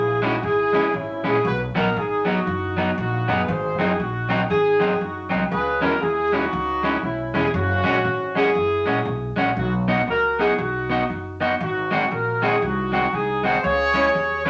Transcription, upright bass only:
Already playing: A#1
0.43 G#1
0.74 C#2
0.94 G#1
1.25 A#1
1.45 B1
1.77 A#1
1.96 G#1
2.47 F#1
2.98 A#1
3.29 F#1
3.48 G#1
3.80 F#1
4.00 A#1
4.50 G#1
5.01 F#1
5.32 C2
5.52 C#2
5.83 E2
6.02 D#2
6.53 C#2
7.03 B1
7.35 E1
7.54 F#1
7.85 A#1
8.05 G#1
8.55 F#1
8.86 A#1
9.05 B1
9.37 A#1
9.57 B1
10.07 C#2
10.58 B1
11.10 F#1
11.61 G#1
12.11 A#1
12.62 C2
13.13 C2
13.64 C#2
14.15 D#2

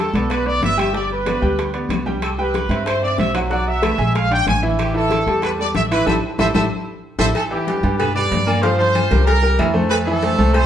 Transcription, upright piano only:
0.14 B3 B4 D5
0.30 B3 B4 D5
0.46 B3 B4 D5
0.77 G3 G4 G5
0.93 G3 G4 G5
1.26 B3 B4 D5
1.42 G3 G4 G5
1.74 B3 B4 D5
2.06 G3 G4 G5
2.38 G3 G4 G5
2.70 C4 C5 E5
2.86 C4 C5 E5
3.03 C4 C5 E5
3.34 F#3 F#4 F#5
3.50 F#3 F#4 F#5
3.82 A3 A4 B4
3.98 G#3 G#4 G#5
4.31 D4 D5 F5
4.62 E3 E4 E5
4.94 E3 E4 E5
5.27 G3 G4 A4
5.43 G3 G4 A4
5.59 G3 G4 A4
5.91 E3 E4 E5
6.06 E4 G4 A4
6.39 E4 G4 A4
6.55 E4 G4 A4
7.19 E4 G4 A4
7.50 E3 E4 E5
7.67 G3 G4 B4
7.83 G3 G4 B4
8.15 G3 G4 B4
8.46 A#3 A#4 D5
8.62 F3 F4 F5
8.78 F3 F4 F5
9.11 G3 G4 A#4
9.42 G3 G4 A#4
9.59 E3 E4 E5
9.74 A3 A4 C5
10.07 E3 E4 E5
10.23 A3 A4 C5
10.39 A3 A4 C5

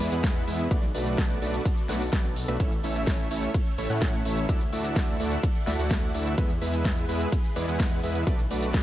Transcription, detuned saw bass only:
0.00 E2
0.12 E2
0.47 E2
0.71 B1
0.95 B1
1.42 B1
1.89 B1
2.48 B1
2.84 A1
3.31 A1
3.78 A1
3.90 A2
4.25 A1
4.49 D2
4.73 D2
5.20 D2
5.67 D2
5.79 D2
6.14 D2
6.62 E2
7.09 E2
7.56 E2
7.68 E2
8.03 E2
8.27 B1
8.51 B1

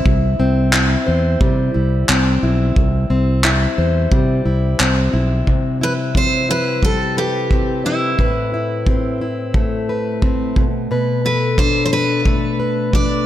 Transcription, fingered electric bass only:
0.06 C2
0.39 C2
1.08 E2
1.41 C3
1.75 C2
2.09 C2
2.43 B1
2.76 C2
3.10 C2
3.78 E2
4.12 C3
4.45 C2
4.80 C2
5.13 B1

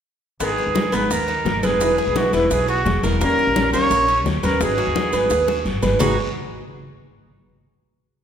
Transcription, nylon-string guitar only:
0.40 D#3 G#3 B3 D#4 A#4
0.75 G#3 B3 D#4 A#4
0.92 G#3 B3 D#4 A#4
1.10 muted nylon-string guitar stroke
1.63 G#3 B3 D#4 A#4
1.80 B2 E3 G#3 B3 E4
2.15 E3 G#3 B3 E4
2.33 E3 G#3 B3 E4
2.51 muted nylon-string guitar stroke
3.04 E3 G#3 B3 E4
3.21 D#3 G3 C#4 G4
3.55 D#3 G3 C#4 G4
3.73 G3 C#4 G4
3.91 muted nylon-string guitar stroke
4.43 G3 C#4 G4
4.61 D#3 F#3 B3 D#4 G#4
4.95 F#3 B3 D#4 G#4
5.13 F#3 B3 D#4 G#4
5.31 muted nylon-string guitar stroke
5.82 F#3 B3 D#4 G#4
6.00 G#2 D#3 F#3 B3 D#4 G#4

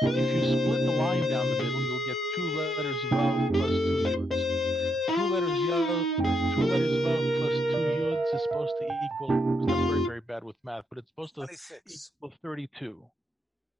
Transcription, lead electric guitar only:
0.07 C5
1.22 C5
1.60 G#4
3.54 A4
4.05 C5
4.31 C5
5.09 F4
5.84 D#4
6.25 G#4
6.62 A#4
9.69 F4

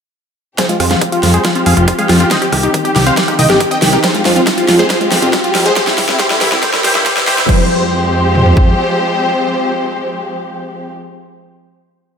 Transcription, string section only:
0.58 F3 G#3 C4 G4
2.31 D#3 G3
4.03 F3 G#3 G4
5.76 E3 G3 C4
7.49 F3 G#3 C4 G4

